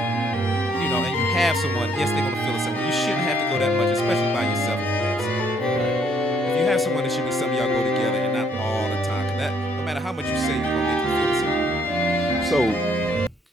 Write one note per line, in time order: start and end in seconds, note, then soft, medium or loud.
0.00 0.32 A#2 medium
0.00 0.35 F4 medium
0.00 0.35 G#5 medium
0.14 0.35 C4 medium
0.32 0.72 G2 medium
0.32 0.56 A#3 medium
0.32 1.15 G4 medium
0.32 0.72 G5 medium
0.54 0.73 C4 medium
0.73 1.13 F2 medium
0.73 0.81 C#4 medium
0.73 1.13 A#5 medium
0.94 1.02 C4 medium
1.14 1.93 G2 medium
1.14 1.33 A#3 medium
1.14 1.97 A#4 medium
1.14 1.56 C6 medium
1.34 1.42 C4 medium
1.53 1.76 C#4 medium
1.53 1.95 A#5 medium
1.74 1.93 D#4 medium
1.93 2.34 G#2 medium
1.93 2.34 F4 medium
1.93 2.75 G#4 medium
1.93 2.34 G#5 medium
2.34 2.75 A#2 medium
2.34 3.54 D#4 medium
2.34 2.75 G5 medium
2.76 3.18 C3 medium
2.76 3.55 G4 medium
2.76 3.17 D#5 medium
3.15 3.59 D3 medium
3.15 3.58 F5 medium
3.55 3.97 G#2 medium
3.55 4.36 F4 medium
3.55 4.00 F4 medium
3.55 3.99 C5 medium
3.98 4.38 A#2 medium
3.98 4.38 G4 medium
3.98 4.40 D#5 medium
4.38 4.80 G#2 medium
4.38 4.57 C4 medium
4.38 5.21 G#4 medium
4.38 4.78 F5 medium
4.58 4.78 D4 medium
4.78 5.19 G2 medium
4.78 5.00 D#4 medium
4.78 5.19 D#5 medium
4.98 5.21 F4 medium
5.19 5.60 A2 medium
5.19 5.61 F#4 medium
5.19 5.41 B4 medium
5.19 5.60 D5 medium
5.39 5.60 A4 medium
5.61 6.04 B2 medium
5.61 6.87 D4 medium
5.61 5.81 G4 medium
5.61 6.03 C5 medium
5.81 6.87 F#4 medium
6.02 6.85 C3 medium
6.02 6.43 A4 medium
6.44 6.85 B4 medium
6.85 8.49 C3 medium
6.85 7.05 C4 medium
6.85 8.52 G4 medium
6.85 8.49 C5 medium
7.05 7.28 D#4 medium
7.27 7.47 F4 medium
7.47 7.55 G4 medium
7.69 7.77 F4 medium
7.89 8.12 D#4 medium
8.11 8.32 D4 medium
8.33 8.41 C4 medium
8.51 9.77 G2 medium
8.51 8.61 B3 medium
8.51 9.77 G4 medium
8.51 9.76 D5 medium
8.74 8.96 D#4 medium
8.95 9.15 D4 medium
9.15 9.35 C4 medium
9.36 10.19 B3 medium
10.20 11.01 D#2 medium
10.20 10.60 C4 loud
10.20 11.84 G4 medium
10.20 10.40 D#5 medium
10.43 10.51 F5 medium
10.63 11.03 D#4 medium
10.63 10.71 G5 medium
10.83 11.03 G#5 medium
11.04 11.25 D2 medium
11.04 11.45 F4 medium
11.04 11.45 G5 medium
11.26 11.48 C2 medium
11.45 11.67 D2 medium
11.45 11.86 D#4 medium
11.45 12.68 F5 medium
11.67 11.87 D#2 medium
11.86 12.28 F2 medium
11.86 12.31 D4 medium
11.86 12.72 F4 medium
12.29 12.37 D2 medium
12.29 12.70 C4 medium
12.50 12.72 D#2 medium
12.71 13.14 F2 medium
12.71 13.11 G#3 medium
12.71 13.27 C5 medium
12.71 13.13 D#5 medium
13.11 13.27 G2 medium
13.11 13.27 A#3 medium
13.11 13.27 D5 medium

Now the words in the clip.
you know, and you have someone, yes, they're gonna feel it somewhere. You shouldn't have to go that much, especially by yourself if you have someone, mm-hmm. right? If you have someone, it should be something y'all go together and not all the time. Cause that, no matter how much you say, it's gonna make them feel a certain way. So